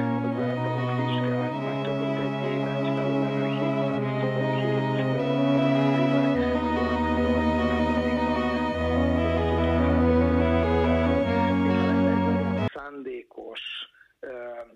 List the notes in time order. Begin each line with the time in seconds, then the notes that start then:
Already playing: A#2 A#3 C#4 C#5
0.18 C#4
0.36 B2 B3 D#5
0.56 D#4
0.78 F#4
0.98 D#4
1.20 B3
1.41 D#4
1.58 C#3 G#3 E5
1.82 C#4
2.02 E4
2.22 C#4
2.44 G#3
2.63 C#4
2.83 E4
3.04 C#4
3.22 G#3
3.42 C#4
3.62 E4
3.82 C#4
4.01 C3 G#3 D#5
4.22 C4
4.41 D#4
4.59 G#4
4.79 D#4
4.98 C4
5.16 C#3 B3 E5
5.38 C#4
5.57 E4
5.75 G#4
5.94 E4
6.13 C#4
6.35 D#2 B3 D#5
6.55 D#4
6.76 F#4
6.95 D#4
7.17 B3
7.37 D#4
7.59 F#4
7.79 D#4
7.97 B3
8.17 D#4
8.36 F#4
8.56 D#4
8.77 E2 B3
8.96 C#4
9.17 E4
9.37 G#4
9.58 E4
9.79 C#4
10.00 B3 C#5
10.21 C#4
10.40 E4
10.63 G#4
10.84 E4
11.06 C#4
11.26 F#2 A#3
11.49 C#4
11.69 F#4
11.90 C#4
12.13 A#3
12.35 C#4
12.58 G#2 G#3 B3 E5